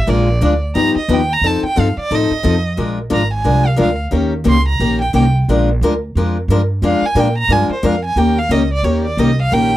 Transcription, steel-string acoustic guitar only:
0.07 0.28 F3 medium
0.07 0.28 G#3 medium
0.07 0.28 D4 medium
0.07 0.28 F4 medium
0.07 0.28 A#4 medium
0.41 0.53 F3 medium
0.41 0.52 G#3 medium
0.41 0.53 D4 loud
0.41 0.53 F4 medium
0.41 0.53 A#4 medium
0.75 0.96 F3 medium
0.75 0.96 B3 medium
0.75 0.96 D#4 medium
0.75 0.96 G4 medium
1.09 1.20 F3 medium
1.09 1.20 B3 medium
1.09 1.20 D#4 medium
1.09 1.20 G4 medium
1.44 1.64 F3 medium
1.44 1.64 C4 medium
1.44 1.64 D#4 medium
1.44 1.64 A4 medium
1.76 1.87 F3 medium
1.76 1.87 C4 medium
1.76 1.88 D#4 loud
1.76 1.88 A4 loud
2.11 2.31 F3 medium
2.11 2.31 C4 medium
2.11 2.31 D#4 medium
2.11 2.31 A4 medium
2.43 2.54 F3 medium
2.43 2.55 C4 medium
2.43 2.55 D#4 medium
2.43 2.55 A4 medium
2.77 2.98 F3 medium
2.77 2.98 G#3 medium
2.77 2.98 D4 medium
2.77 2.98 F4 medium
2.77 2.98 A#4 medium
3.10 3.21 F3 medium
3.10 3.22 G#3 medium
3.10 3.21 D4 medium
3.10 3.22 F4 medium
3.10 3.22 A#4 medium
3.44 3.65 F3 medium
3.44 3.65 G#3 medium
3.44 3.65 D4 medium
3.44 3.65 F4 medium
3.44 3.65 A#4 medium
3.76 3.88 F3 medium
3.76 3.89 G#3 medium
3.76 3.89 D4 medium
3.76 3.89 F4 medium
3.76 3.89 A#4 medium
4.11 4.32 D#3 medium
4.11 4.33 A#3 medium
4.11 4.32 C#4 medium
4.11 4.33 G4 medium
4.11 4.33 A#4 medium
4.44 4.56 D#3 medium
4.44 4.56 A#3 medium
4.44 4.56 C#4 medium
4.44 4.57 G4 medium
4.44 4.57 A#4 medium
4.80 5.00 D#3 medium
4.80 5.00 A#3 medium
4.80 5.00 C#4 medium
4.80 5.01 G4 medium
4.80 5.01 A#4 medium
5.13 5.24 D#3 medium
5.13 5.25 A#3 medium
5.13 5.25 C#4 medium
5.13 5.25 G4 medium
5.13 5.25 A#4 medium
5.49 5.69 F3 medium
5.49 5.69 G#3 medium
5.49 5.69 D4 medium
5.49 5.69 F4 medium
5.49 5.69 A#4 medium
5.83 5.93 F3 medium
5.83 5.93 G#3 medium
5.83 5.93 D4 medium
5.83 5.93 F4 medium
5.83 5.93 A#4 medium
6.17 6.36 F3 medium
6.17 6.36 G#3 medium
6.17 6.36 D4 medium
6.17 6.37 F4 medium
6.17 6.37 A#4 medium
6.50 6.60 F3 medium
6.50 6.60 G#3 medium
6.50 6.60 D4 medium
6.50 6.61 F4 medium
6.50 6.61 A#4 medium
6.82 7.03 F3 medium
6.82 7.03 G#3 medium
6.82 7.03 D4 medium
6.82 7.03 F4 medium
6.82 7.04 A#4 medium
7.15 7.27 F3 medium
7.15 7.27 G#3 medium
7.15 7.27 D4 medium
7.15 7.27 F4 medium
7.15 7.27 A#4 medium
7.50 7.70 F3 medium
7.50 7.71 G#3 medium
7.50 7.70 D4 medium
7.50 7.71 F4 medium
7.50 7.71 A#4 medium
7.83 7.94 F3 medium
7.83 7.94 G#3 medium
7.83 7.94 D4 medium
7.83 7.94 F4 medium
7.83 7.95 A#4 loud
8.17 8.37 D#3 medium
8.17 8.38 A#3 medium
8.17 8.38 C#4 medium
8.17 8.38 G4 medium
8.17 8.38 A#4 medium
8.51 8.62 D#3 medium
8.51 8.62 A#3 medium
8.51 8.62 C#4 medium
8.51 8.62 G4 medium
8.51 8.62 A#4 medium
8.84 9.05 D#3 medium
8.84 9.05 A#3 medium
8.84 9.05 C#4 medium
8.84 9.05 G4 medium
8.84 9.05 A#4 medium
9.18 9.29 D#3 medium
9.18 9.30 A#3 medium
9.18 9.30 C#4 medium
9.18 9.30 G4 medium
9.18 9.30 A#4 medium
9.51 9.72 D#3 medium
9.51 9.73 A#3 medium
9.51 9.73 C#4 medium
9.51 9.73 G4 medium
9.51 9.73 A#4 medium

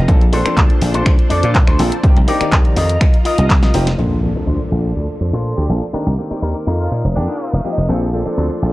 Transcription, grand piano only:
0.08 0.21 F3 medium
0.08 0.21 A#3 medium
0.08 0.21 C4 medium
0.08 0.21 D4 medium
0.08 0.21 A4 loud
0.33 0.42 F3 medium
0.33 0.43 A#3 medium
0.33 0.43 C4 medium
0.33 0.43 D4 medium
0.33 0.43 A4 medium
0.45 1.76 F3 medium
0.45 1.76 A#3 medium
0.45 1.77 C4 medium
0.45 1.77 D4 medium
0.45 1.77 A4 medium
1.79 1.92 F3 medium
1.79 1.92 A#3 medium
1.79 1.92 C4 medium
1.79 1.92 D4 medium
1.79 1.92 A4 loud
2.03 2.16 D#3 medium
2.03 2.16 A#3 medium
2.03 2.16 C4 medium
2.03 2.17 D4 medium
2.03 2.17 G4 loud
2.28 2.38 D#3 medium
2.28 2.38 A#3 medium
2.28 2.38 C4 medium
2.28 2.38 D4 medium
2.28 2.38 G4 medium
2.41 2.75 D#3 medium
2.41 2.75 A#3 medium
2.41 2.75 C4 medium
2.41 2.76 G4 loud
2.41 2.75 D5 medium
3.74 3.87 F3 medium
3.74 3.87 A#3 medium
3.74 3.87 C4 medium
3.74 3.87 D#4 medium
3.74 3.87 G4 loud
3.99 4.11 F3 medium
3.99 4.11 A#3 medium
3.99 4.11 C4 medium
3.99 4.12 D4 medium
3.99 4.12 A4 medium
4.23 4.33 F3 medium
4.23 4.33 A#3 medium
4.23 4.33 C4 medium
4.23 4.33 D4 medium
4.23 4.33 A4 medium
4.35 5.66 F3 medium
4.35 5.67 A#3 medium
4.35 5.67 C4 medium
4.35 5.67 D4 medium
4.35 5.67 A4 medium
5.69 5.82 F3 medium
5.69 5.82 A#3 medium
5.69 5.82 C4 medium
5.69 5.82 D4 medium
5.69 5.82 A4 medium
5.93 6.06 D#3 medium
5.93 6.06 A#3 medium
5.93 6.06 C4 medium
5.93 6.07 D4 medium
5.93 6.07 G4 medium
6.18 6.28 D#3 medium
6.18 6.28 A#3 medium
6.18 6.28 C4 medium
6.18 6.28 D4 medium
6.18 6.28 G4 medium
6.31 6.65 D#3 medium
6.31 6.66 A#3 medium
6.31 6.66 C4 medium
6.31 6.66 G4 medium
6.31 6.66 D5 medium
7.64 7.77 F3 medium
7.64 7.77 A#3 medium
7.64 7.77 C4 medium
7.64 7.77 D#4 medium
7.64 7.78 G4 loud
7.88 8.01 F3 medium
7.88 8.02 A#3 medium
7.88 8.02 C4 medium
7.88 8.02 D4 medium
7.88 8.02 A4 loud
8.13 8.23 F3 medium
8.13 8.23 A#3 medium
8.13 8.23 C4 medium
8.13 8.23 D4 medium
8.13 8.23 A4 medium
8.25 8.73 F3 medium
8.25 8.73 A#3 medium
8.25 8.73 C4 medium
8.25 8.73 D4 medium
8.25 8.73 A4 medium

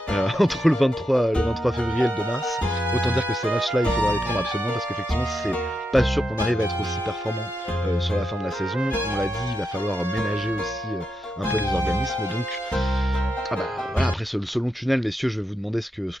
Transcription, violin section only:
0.08 0.17 D5 medium
0.18 0.26 D#5 medium
0.27 0.34 D5 medium
0.33 0.40 D#5 medium
0.44 0.75 D5 medium
1.72 1.78 G#5 medium
1.82 2.22 F#5 medium
2.23 2.63 A#5 medium
2.62 2.82 G#5 medium
2.84 3.63 G#5 loud
3.85 4.24 A#5 loud
4.27 4.49 G#5 medium
4.49 4.68 F#5 medium
4.69 5.96 F5 medium
6.39 6.49 G#5 loud
6.62 7.20 G5 medium
7.25 7.67 F5 medium
7.69 8.10 C5 medium
8.13 8.49 C5 medium
8.91 9.12 G#5 loud
9.13 9.75 G5 medium
9.71 10.15 F5 medium
10.14 10.54 C#5 medium
10.56 10.96 C#5 medium
11.44 11.66 G#5 medium
11.66 12.29 G5 medium
12.26 12.70 F5 medium
12.70 13.11 C5 medium
13.12 13.20 C5 medium
13.21 13.29 C#5 medium
13.27 13.55 C5 medium
13.96 14.14 G#5 medium

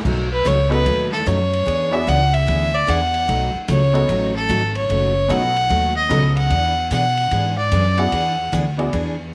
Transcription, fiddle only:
0.32 0.48 B4 medium
0.47 0.71 C#5 medium
0.71 1.09 B4 medium
1.12 1.29 A4 medium
1.27 1.94 C#5 medium
1.93 2.09 E5 medium
2.08 2.35 F#5 medium
2.33 2.75 E5 medium
2.74 2.91 D5 medium
2.90 3.55 F#5 medium
3.70 4.32 C#5 medium
4.36 4.73 A4 medium
4.76 5.32 C#5 medium
5.31 5.96 F#5 loud
5.96 6.34 D#5 medium
6.37 6.88 F#5 medium
6.93 7.54 F#5 medium
7.58 8.00 D5 medium
7.98 8.53 F#5 medium

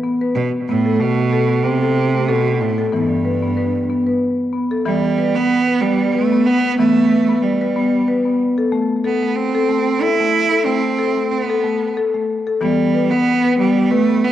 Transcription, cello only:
0.35 0.50 B2 medium
0.69 1.02 A2 medium
1.00 1.65 B2 medium
1.63 2.30 C3 medium
2.29 2.62 B2 loud
2.61 2.93 A2 medium
2.93 4.18 G2 medium
4.86 5.37 G3 medium
5.35 5.83 B3 loud
5.81 6.14 G3 medium
6.12 6.48 A3 medium
6.46 6.77 B3 loud
6.78 7.44 A3 loud
7.43 8.40 G3 medium
9.06 9.37 B3 medium
9.36 10.03 C4 medium
10.01 10.66 E4 loud
10.65 11.31 C4 medium
11.31 11.42 C4 medium
11.42 11.96 B3 medium
12.61 13.12 G3 loud
13.11 13.58 B3 loud
13.58 13.92 G3 medium
13.91 14.26 A3 loud
14.24 14.31 B3 medium

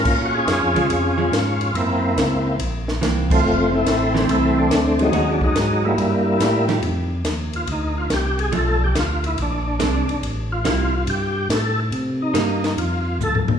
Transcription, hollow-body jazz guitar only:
0.76 0.88 F3 medium
0.76 0.89 G#3 medium
0.76 0.89 C#4 medium
1.18 1.30 F3 medium
1.18 1.31 G#3 medium
1.18 1.31 C#4 medium
3.01 3.44 E3 soft
3.01 3.44 A#3 soft
3.01 3.45 C4 medium
4.14 4.68 E3 medium
4.14 4.68 A3 medium
4.14 4.68 C4 medium
5.13 5.38 D#3 medium
5.13 5.39 G#3 medium
5.13 5.39 C#4 medium
5.13 5.39 F#4 medium
6.68 6.81 F3 medium
6.68 6.82 A3 medium
6.68 6.82 D#4 medium
6.68 6.82 G4 medium
8.52 8.78 F3 medium
8.52 8.78 A3 medium
8.52 8.79 D4 medium
9.79 10.06 G#3 medium
9.79 10.06 C4 medium
9.79 10.06 D4 medium
10.65 10.91 G3 medium
10.65 10.91 C4 medium
10.65 10.91 E4 medium
12.34 12.60 G3 medium
12.34 12.60 A#3 medium
12.34 12.61 D#4 medium

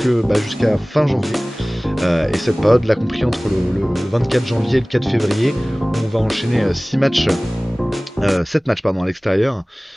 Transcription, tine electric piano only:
0.23 0.57 C#3 medium
0.23 0.57 G#3 medium
0.23 0.57 A#3 medium
0.23 0.57 C4 medium
0.23 0.57 G4 medium
0.59 0.72 C#3 medium
0.59 0.72 G#3 medium
0.59 0.72 A#3 medium
0.59 0.73 C4 medium
0.59 0.73 F4 medium
0.97 1.31 C#3 medium
0.97 1.31 G#3 medium
0.97 1.31 A#3 medium
0.97 1.31 C4 medium
0.97 1.32 F4 medium
1.34 1.47 C#3 medium
1.34 1.47 G#3 medium
1.34 1.47 A#3 medium
1.34 1.47 C4 medium
1.34 1.47 F4 medium
1.84 2.03 D#3 medium
1.84 2.03 G#3 medium
1.84 2.03 A#3 medium
1.84 2.03 C4 medium
1.84 2.03 F4 loud
2.22 2.55 D#3 medium
2.22 2.56 G#3 medium
2.22 2.56 A#3 medium
2.22 2.56 C4 medium
2.22 2.56 G#4 medium
2.58 2.71 D#3 medium
2.58 2.71 G#3 medium
2.58 2.71 A#3 medium
2.58 2.71 C4 medium
2.58 2.71 F4 medium
2.96 3.30 D#3 medium
2.96 3.30 G#3 medium
2.96 3.30 A#3 medium
2.96 3.30 C4 medium
2.96 3.30 F4 medium
3.32 3.45 D#3 medium
3.32 3.45 G#3 medium
3.32 3.45 A#3 medium
3.32 3.45 C4 medium
3.32 3.45 F4 medium
3.82 4.01 C#3 medium
3.82 4.01 G#3 medium
3.82 4.01 A#3 medium
3.82 4.02 C4 medium
3.82 4.02 F4 loud
4.20 4.53 C#3 medium
4.20 4.53 G#3 medium
4.20 4.53 A#3 medium
4.20 4.54 C4 medium
4.20 4.54 G4 medium
4.56 4.69 C#3 medium
4.56 4.69 G#3 medium
4.56 4.69 A#3 medium
4.56 4.69 C4 medium
4.56 4.69 F4 medium
4.94 5.28 C#3 medium
4.94 5.28 G#3 medium
4.94 5.28 A#3 medium
4.94 5.28 C4 medium
4.94 5.28 F4 medium
5.44 5.77 C#3 medium
5.44 5.78 G#3 medium
5.44 5.78 A#3 medium
5.44 5.78 C4 medium
5.44 5.78 F4 medium
5.80 6.00 D#3 medium
5.80 6.00 G#3 medium
5.80 6.00 A#3 medium
5.80 6.00 C4 medium
5.80 6.00 F4 loud
6.19 6.52 D#3 medium
6.19 6.52 G#3 medium
6.19 6.52 A#3 medium
6.19 6.52 C4 medium
6.19 6.52 G#4 medium
6.55 6.67 D#3 medium
6.55 6.67 G#3 medium
6.55 6.67 A#3 medium
6.55 6.68 C4 medium
6.55 6.68 F4 medium
6.93 7.26 D#3 medium
6.93 7.26 G#3 medium
6.93 7.26 A#3 medium
6.93 7.27 C4 medium
6.93 7.27 F4 medium
7.29 7.42 D#3 medium
7.29 7.42 G#3 medium
7.29 7.42 A#3 medium
7.29 7.42 C4 medium
7.29 7.42 F4 medium
7.79 7.98 C#3 medium
7.79 7.98 G#3 medium
7.79 7.98 A#3 medium
7.79 7.98 C4 medium
7.79 7.98 F4 loud
8.17 8.37 C#3 medium
8.17 8.37 G#3 medium
8.17 8.37 A#3 medium
8.17 8.37 C4 medium
8.17 8.37 G4 medium

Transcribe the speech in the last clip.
bah, jusqu'à fin janvier. et cette période l'a compris entre le, 24 janvier et le 4 février, où on va enchaîner 6 matchs, 7 matchs pardon, à l'extérieur.